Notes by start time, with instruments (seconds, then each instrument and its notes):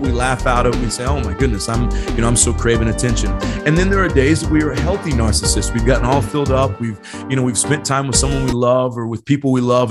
Already playing: analog synth pad G3 A#3 D#4 G4
0.04 analog synth bass D#1, electric grand piano G3 A#3 D#4 G4 A#4, kick, closed hi-hat
0.22 closed hi-hat
0.39 analog synth bass D#1, closed hi-hat
0.56 electric grand piano G3 A#3 D#4 G4, closed hi-hat
0.72 analog synth bass D#1, electric grand piano A4, snare, closed hi-hat
0.90 closed hi-hat
1.07 analog synth bass D#2, electric grand piano G3 A#3 D#4 G4, kick, closed hi-hat
1.24 closed hi-hat
1.32 electric grand piano A4
1.39 analog synth bass G1, electric grand piano G4, kick, closed hi-hat
1.57 closed hi-hat
1.74 analog synth bass G1, electric grand piano G3 A#3 D#4 G4, closed hi-hat
1.91 closed hi-hat
2.06 analog synth bass D#1, electric grand piano G4, snare, closed hi-hat
2.25 electric grand piano G3 A#3 D#4 G4, closed hi-hat
2.42 analog synth bass D#1, closed hi-hat
2.58 closed hi-hat
2.74 analog synth bass G1, electric grand piano G2 G3 A#3 D4 G4 D5, analog synth pad G3 A#3 D4 G4, kick, closed hi-hat
2.92 closed hi-hat
3.09 analog synth bass G1, snare, closed hi-hat
3.26 electric grand piano G2 G3 A#3 D4 G4, closed hi-hat
3.41 analog synth bass G1, electric grand piano C5, snare, closed hi-hat
3.59 closed hi-hat
3.76 analog synth bass G1, electric grand piano G2 G3 A#3 D4 G4, closed hi-hat
3.93 closed hi-hat
4.09 analog synth bass G2, electric grand piano A#4, kick, closed hi-hat
4.27 closed hi-hat
4.44 analog synth bass G1, electric grand piano G2 G3 A#3 D4 G4, kick, closed hi-hat
4.60 closed hi-hat
4.76 analog synth bass D2, electric grand piano A#4, snare, closed hi-hat
4.94 electric grand piano G2 G3 A#3 D4 G4, closed hi-hat
5.11 analog synth bass D2, closed hi-hat
5.28 closed hi-hat
5.43 analog synth bass G1, electric grand piano G2 G3 A#3 D4 G4 A#4, kick, closed hi-hat
5.62 closed hi-hat
5.79 analog synth bass G1, closed hi-hat
5.95 electric grand piano G2 G3 A#3 D4 G4, closed hi-hat
6.11 analog synth bass G1, electric grand piano A4, snare, closed hi-hat
6.29 closed hi-hat
6.46 electric grand piano G2 G3 A#3 D4 G4, analog synth bass G2, kick, closed hi-hat
6.63 closed hi-hat
7.13 electric grand piano G2 G3 A#3 D4 G4
7.64 electric grand piano G2 G3 A#3 D4 G4
8.13 analog synth bass D#1, electric grand piano G3 A#3 D#4 G4 A#4, synth arpeggio sound G3, analog synth pad A#3 D#5 G5 D#6, kick, closed hi-hat, crash, tambourine
8.31 synth arpeggio sound A#3, closed hi-hat, tambourine
8.48 analog synth bass D#1, synth arpeggio sound D#4, snare, open hi-hat, tambourine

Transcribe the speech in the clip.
We laugh out of it. We say, oh my goodness, I'm, you know, I'm so craving attention. And then there are days that we are healthy narcissists. We've gotten all filled up. We've, you know, we've spent time with someone we love or with people we love